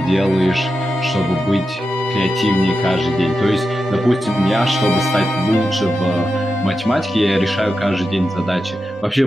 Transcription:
Already playing: C3 D#4
0.04 G#5
0.26 G5
0.46 D#5 F5
1.34 D#5
1.79 B2 G4 B4 B5
3.02 D5
4.25 C3 D#4 D#5 G5
5.52 G#2 C4 C5 F5
5.61 G5
5.71 F5
5.78 G5
5.86 F5
5.94 G5
6.04 F5
6.11 G5
6.18 F5
6.27 G5
6.35 F5
6.82 G2 B3 B4 D5
8.19 B4
8.63 C5

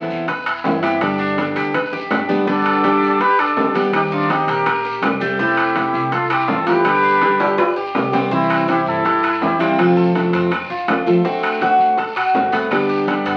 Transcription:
Already playing: E3 B3 C4 E4 A4
0.10 E2, short guiro
0.28 B4, muted steel-string acoustic guitar stroke, high bongo, high timbale, long guiro
0.46 E4, high timbale
0.64 G2 E3 B3 C4 E4, high bongo, low bongo, low timbale, short guiro
0.83 B3 C4 E4 G4, high timbale, short guiro
1.01 D3 G3 B3 D4 G4, high bongo, high timbale, long guiro
1.19 D4, high bongo
1.38 D3 G3 B3 D4 G4, high bongo, high timbale, low timbale, short guiro
1.56 D2 G4, high bongo, high timbale, short guiro
1.74 B4, muted steel-string acoustic guitar stroke, high bongo, high timbale, long guiro
1.93 G4, high bongo
2.10 G1 G3 B3 D4 G4, low bongo, high timbale, low timbale, short guiro
2.29 G3 B3 D4 G4, low bongo, short guiro
2.47 D3 G3 B3 D4 G4 A4, high bongo, long guiro
2.66 high timbale, claves
2.83 D3 G3 B3 G4, high bongo, high timbale, low timbale, short guiro
3.02 D2, short guiro
3.20 G4 B4, muted steel-string acoustic guitar stroke, high bongo, high timbale, long guiro
3.38 D4 A4, high timbale, claves
3.56 D#2 D3 G3 B3 G4, high bongo, low bongo, low timbale, short guiro
3.74 G3 B3 G4, high timbale, short guiro
3.92 D#3 G3 C4 D#4 G4, high bongo, high timbale, long guiro, claves
4.12 D4 D#4 F4, high bongo
4.29 D#3 G3 C4 D#4 G4, high bongo, high timbale, low timbale, short guiro
4.47 A#1 G4 A#4, high bongo, high timbale, short guiro
4.66 A#4, muted steel-string acoustic guitar stroke, high bongo, high timbale, long guiro, claves
4.85 G4, high bongo
5.02 F1 D#3 G3 C4 G4, high bongo, low bongo, high timbale, low timbale, short guiro, claves
5.20 G3 A3 C4 G4, short guiro
5.39 C3 A3 C4 E4 G4, high bongo, long guiro
5.57 high timbale, claves
5.75 C3 A3 C4, high bongo, high timbale, low timbale, short guiro
5.93 C2, short guiro
6.11 F4 A4, muted steel-string acoustic guitar stroke, high bongo, high timbale, long guiro
6.29 C4 E4 G4, high timbale, claves
6.48 G1 E3 A3 C4 F4 A4, high bongo, low bongo, low timbale, short guiro
6.66 E3 A3 C4 F4 G4 B4, high timbale, short guiro
6.85 D3 G3 B3 G4, high bongo, high timbale, long guiro, claves
7.03 D4, high bongo
7.21 D3 G3 B3 G4, high bongo, high timbale, low timbale, short guiro
7.40 D2 G4, high bongo, high timbale, short guiro
7.58 B4, muted steel-string acoustic guitar stroke, high bongo, high timbale, long guiro, claves
7.76 G4, high bongo
7.95 C2 D3 G3 B3 G4, high bongo, low bongo, low timbale, short guiro, claves
8.12 G3 B3 C4 G4, low timbale, short guiro
8.30 C3 E3 G3 C4 E4, high bongo, long guiro
8.50 high timbale, claves
8.68 C3 E3 G3 C4 E4 G4, high bongo, high timbale, low timbale, short guiro
8.86 G2 E4 A4, short guiro
9.04 G4, muted steel-string acoustic guitar stroke, high bongo, high timbale, long guiro
9.23 E4, high timbale, claves
9.41 F2 E3 G3 C4 E4 G4, high bongo, low bongo, low timbale, short guiro
9.59 E3 G3 C4 E4 F4, high timbale, short guiro
9.78 C3 F3 A3 C4 F4, high bongo, high timbale, long guiro, claves
9.97 A4
10.15 C3 F3 A3 C4 F4, high bongo, high timbale, low timbale, short guiro
10.33 F2 C4, high bongo, high timbale, short guiro
10.52 muted steel-string acoustic guitar stroke, high bongo, high timbale, long guiro, claves
10.70 E2 F4, high bongo
10.88 D2 F3 A3 C4 F4, high bongo, low bongo, high timbale, low timbale, short guiro, claves
11.06 F3 A3 C4 F4 A4, short guiro
11.23 D3 A3 C4 F#4, high bongo, long guiro
11.43 high timbale, claves
11.61 D3 A3 C4 F#4, high bongo, high timbale, low timbale, short guiro
11.79 D2, short guiro
11.97 A4, muted steel-string acoustic guitar stroke, high bongo, high timbale, long guiro
12.16 F#4, high timbale, claves
12.34 G1 D3 A3 C4 F#4, high bongo, low bongo, low timbale, short guiro
12.52 A3 B3 C4 F#4, high timbale, short guiro
12.71 D3 G3 B3 D4 G4, high bongo, high timbale, long guiro, claves
12.89 G4, high bongo
13.07 D3 G3 B3 D4 G4, high bongo, high timbale, low timbale, short guiro
13.25 G2 B3, high timbale, short guiro

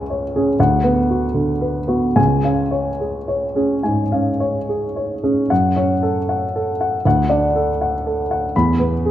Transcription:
Already playing: C#2 C#4 G#4 C#5 F5 G#5
0.10 C#5
0.36 C#4 G#4
0.60 D2 F#5
0.84 B3 B4
1.10 F#4
1.34 D3
1.61 B4
1.88 B3 F#4
2.16 C#2 G#5
2.43 C#4 F5
2.71 C#5
3.01 G#4
3.28 C#5
3.56 C#4 G#4
3.83 G#2 G#5
4.12 C#4 F5
4.40 C#5
4.69 G#4
4.96 C#5
5.23 C#4 G#4
5.50 F#2 F#5
5.76 C#4 C#5
6.03 A4
6.29 F#5
6.56 A4
6.81 F#5
7.05 D2 F#5
7.29 D4 D5
7.56 A4
7.81 F#5
8.07 A4
8.31 F#5
8.56 E2 B5
8.79 B3 B4
9.06 G#4

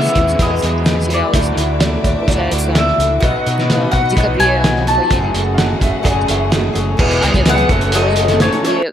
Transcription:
Already playing: C#3 E3 G#3 B3 E4 B4 E5 C#6
0.15 D#2 B3 E4, kick, closed hi-hat
0.20 G#3
0.39 E2 B2 E3 G#3 B3 E4 G#4 D#5 B5, kick, closed hi-hat
0.62 E2 E3 G#3 B3 E4, closed hi-hat
0.86 E3 G#3 B3 E4, snare, closed hi-hat
1.09 E3 G#3 B3 E4, closed hi-hat
1.14 D5
1.33 D2 D3 F#3 A3 D4 E4 F#4 E5 D6, kick, closed hi-hat
1.57 D2 D4 E4, closed hi-hat
1.61 A3
1.80 F#3 A3 D4 E4 D5, snare, closed hi-hat
2.01 D2 E4 C#5, kick, closed hi-hat
2.05 A3 D4 D5
2.27 D2 D3 F#3 A3 D4 E4 F#4 D5, kick, closed hi-hat
2.51 D2 A3 D4 E4, closed hi-hat
2.75 F#3 A3 D4 E4 E5, snare, closed hi-hat
2.88 snare
2.98 C#2 A3 D4 E4, closed hi-hat
3.20 B1 B2 F#3 B3 D#4 F#4 B4 D#5 F#5 B5, kick, closed hi-hat
3.46 B2 B3 D#4 F#4, closed hi-hat
3.59 snare
3.69 F#3 B3 D#4 F#4 B4 D#5, snare, closed hi-hat
3.92 B2 B3 D#4 F#4 F#5, kick, closed hi-hat
4.16 B1 B2 F#3 B3 D#4 F#4 B4 D#5, kick, closed hi-hat
4.39 B1 D#4 F#4 G#5, closed hi-hat
4.43 B3
4.63 F#3 B3 D#4 F#4 B4 D#5, snare, closed hi-hat
4.76 snare
4.87 B3 D#4 F#4 A5, closed hi-hat
5.10 F#1 F#2 C#3 F#3 A3 C#4 F#4 G#4 F#5, kick, closed hi-hat
5.34 F#1 F#3 A3 C#4 G#4, closed hi-hat
5.54 F#3 F#4 F5, closed hi-hat
5.58 A3 C#4 G#4 D#5 F#5, snare
5.80 F#1 F#3 A3 C#4 G#4 E5, kick, closed hi-hat
6.03 F#1 F#2 C#3 F#3 A3 C#4 F#4 G#4 D5 F#5, kick, closed hi-hat
6.27 F#1 F#3 A3 C#4 G#4 E5, closed hi-hat
6.50 F#3 A3 C#4 F#4 G#4 D#5, snare, closed hi-hat
6.73 F#1 F#3 A3 C#4 G#4, closed hi-hat
6.97 E1 E2 B2 E3 G#3 B3 E4 G#4 B4 E5 B5, kick, crash
7.11 closed hi-hat
7.21 C#2 E3 G#3 B3 E4 G#4, closed hi-hat
7.34 C#2, kick, closed hi-hat
7.45 E2 B2 E3 G#3 B3 E4 G#4 B4 E5, snare, closed hi-hat
7.49 F#5
7.58 closed hi-hat
7.68 F#1 F#3 A3 C#4 F#4 A4 F#5 C#6, kick, closed hi-hat
7.72 F#2 C#3 C#5
7.81 closed hi-hat
7.92 F#2 C#3 F#3 A3 C#4 A4 D#5, closed hi-hat
8.16 F#3 A3 C#4 A4, closed hi-hat
8.28 snare, closed hi-hat
8.40 F#2 C#3 F#3 A3 C#4 F#4 A4 C#5, snare, closed hi-hat
8.52 closed hi-hat
8.64 F#3 A3 C#4 A4 C#5, closed hi-hat

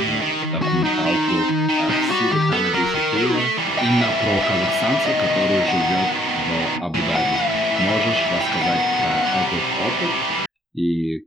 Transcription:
0.00 A2
0.22 D#3
0.44 D#3
0.62 D#3 F#4
0.83 F#3 D#4
1.06 D#3
1.28 C4
1.48 D#3
1.69 D#3
1.90 C3 D#4
2.11 G3 F#4
2.32 D#3 G4
2.52 B3 A4
2.74 F#3 A#4
2.95 D#3
3.17 F#3
3.37 A3
3.58 E3 G3
3.67 E3 G3
3.74 E3 G3
3.79 E3 G3 G5
3.89 E3 G3
3.97 E3 G3 E5
4.05 E3 G3
4.12 E3 G3
4.20 E3 G3
4.28 E3 G3
4.36 E3 G3
4.43 E3 G3 E5
4.51 E3 G3
4.60 E3 G3
4.66 E3 G3
4.74 E3 G3
4.82 E3 G3
4.90 E3 G3
4.98 E3 G3
5.06 B2 D#3 D#5
5.13 B2 D#3
5.22 B2 D#3
5.27 B2 D#3 D#5
5.36 B2 D#3
5.45 B2 D#3
5.51 B2 D#3
5.59 B2 D#3
5.66 B2 D#3 F#5
5.74 B2 D#3
5.82 B2 D#3
5.90 B2 D#3
5.97 B2 D#3
6.05 B2 D#3
6.13 B2 D#3
6.20 B2 D#3
6.28 B2 D#3
6.36 B2 D#3
6.43 B2 D#3
6.51 B2 D#3
6.59 B2 D#3
6.66 B2 D#3
6.94 A2 E3
7.02 A2 E3
7.10 A2 E3
7.15 A2 E3 F#5
7.25 A2 E3
7.32 A2 E3 E5
7.40 A2 E3
7.47 A2 E3
7.55 A2 E3
7.63 A2 E3
7.71 A2 E3
7.77 E3 G3 E5
7.87 E3 G3
7.94 E3 G3
8.02 E3 G3
8.09 E3 G3
8.17 E3 G3
8.24 E3 G3
8.32 E3 G3
8.40 E3 G3 G5
8.47 E3 G3
8.54 E3 G3
8.62 B2 D#3 F#5
8.70 B2 D#3
8.78 B2 D#3
8.86 B2 D#3
8.93 B2 D#3
9.01 B2 D#3
9.10 B2 D#3
9.18 B2 D#3
9.25 C3 G3
9.32 C3 G3
9.41 C3 G3
9.47 C3 G3
9.55 C3 G3
9.63 C3 G3
9.71 C3 G3
9.78 C3 G3
9.86 C3 G3
9.94 C3
9.98 C3 G3
10.04 G3
10.09 C3
10.13 C3 G3
10.22 C3 G3
10.30 E3 G3
10.37 E3 G3

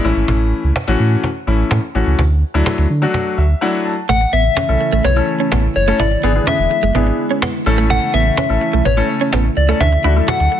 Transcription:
0.04 A1 E3 A3 C#4 E4
0.16 G#1, cajon slap
0.28 A1, cajon bass
0.40 cajon slap
0.64 C#2, cajon slap
0.76 cajon bass, cajon slap
0.88 A1 E3 A3 C#4 F#4, cajon slap
1.00 A2
1.12 cajon slap
1.24 cajon bass
1.35 cajon slap
1.47 A1 E3 A3 C#4 E4
1.59 cajon slap
1.71 A2, cajon bass, cajon slap
1.83 cajon slap
1.95 A1 E3 A3 C#4 F#4
2.07 C#2, cajon slap
2.19 D2, cajon bass
2.30 cajon slap
2.54 D2 F#3 A3 D4 E4, cajon slap
2.66 cajon bass, cajon slap
2.78 D2, cajon slap
2.90 D3
3.02 F#3 A3 D4 F#4, cajon slap
3.14 cajon bass
3.26 cajon slap
3.38 D2 E5
3.50 cajon slap
3.61 F#3 A3 D4 E4 F#5
3.85 A5
4.09 A1 C#3 E3 A3 E4 F#5, cajon bass
4.21 muted clean electric guitar stroke, cajon slap
4.33 A1 B3 E5
4.45 cajon slap
4.57 C#4, cajon bass, cajon slap
4.68 B1 A3 C#4 E4 A4, cajon slap
4.81 muted clean electric guitar stroke
4.92 A1 A3, cajon slap
5.04 B1 B3 C#5, cajon bass
5.16 A3 C#4 E4 A4, muted clean electric guitar stroke
5.40 C#4, cajon slap
5.52 A1 B3, cajon bass, cajon slap
5.64 cajon slap
5.76 F#1 C#5, muted clean electric guitar stroke
5.87 A3 C#4 E4 A4, cajon slap
6.00 G#1 D3 G#3 B3 E4 D5, cajon bass
6.11 muted clean electric guitar stroke, cajon slap
6.23 G#1 B3 D4 E4 G#4
6.35 B3 D4 E4 G#4, cajon slap
6.47 C#4 E5, cajon bass, cajon slap
6.59 E1, cajon slap
6.71 muted clean electric guitar stroke
6.83 F#1 G#3, cajon slap
6.95 G#1 B3 D4 E4 G#4, cajon bass
7.07 muted clean electric guitar stroke, cajon slap
7.31 C#4, cajon slap
7.42 B3, cajon bass, cajon slap
7.54 cajon slap
7.66 A1 C#3 E3 A3 C#4 E4 A4, muted clean electric guitar stroke
7.78 A3, cajon slap
7.90 A3 F#5, cajon bass
8.02 muted clean electric guitar stroke
8.14 A1 B3 E5
8.26 cajon slap
8.37 C#4, cajon bass, cajon slap
8.49 A1 A3 C#4 E4 A4, cajon slap
8.61 muted clean electric guitar stroke
8.73 B1 A3, cajon slap
8.85 A1 B3 C#5, cajon bass
8.97 A3 C#4 E4 A4, muted clean electric guitar stroke
9.21 C#4, cajon slap
9.33 A1 B3, cajon bass, cajon slap
9.45 cajon slap
9.57 C#2 D5, muted clean electric guitar stroke
9.68 A3 C#4 E4 A4, cajon slap
9.80 D2 D3 F#3 D4 E4 E5, cajon bass
9.92 muted clean electric guitar stroke, cajon slap
10.04 D2 A3 D4 E4 F#4
10.16 A3 D4 E4 A4, cajon slap
10.28 F#4 F#5, cajon bass, cajon slap
10.40 D2, cajon slap
10.52 muted clean electric guitar stroke

